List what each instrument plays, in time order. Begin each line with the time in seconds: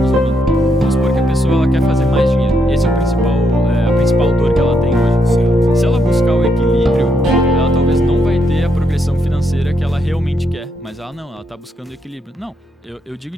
Already playing: fingered electric bass C2, nylon-string guitar C3 G3 C4 E4
0.14 nylon-string guitar C5
0.47 fingered electric bass G1, nylon-string guitar E4
0.81 fingered electric bass C2, nylon-string guitar C3
1.15 nylon-string guitar C4
1.49 nylon-string guitar E4
1.82 nylon-string guitar G3
2.16 nylon-string guitar C5
2.49 fingered electric bass F1, nylon-string guitar E4
2.83 fingered electric bass A#1, nylon-string guitar A#2
3.18 nylon-string guitar A#3
3.52 nylon-string guitar D4
3.86 nylon-string guitar F3
4.22 nylon-string guitar A#4
4.56 fingered electric bass F1, nylon-string guitar D4
4.92 fingered electric bass A#1, nylon-string guitar A#2
5.29 nylon-string guitar A#3
5.67 nylon-string guitar D4
6.05 nylon-string guitar F3
6.44 nylon-string guitar A#4
6.85 fingered electric bass C2, nylon-string guitar D4
7.24 fingered electric bass F1, nylon-string guitar F3
7.29 nylon-string guitar C4
7.33 nylon-string guitar F4 A4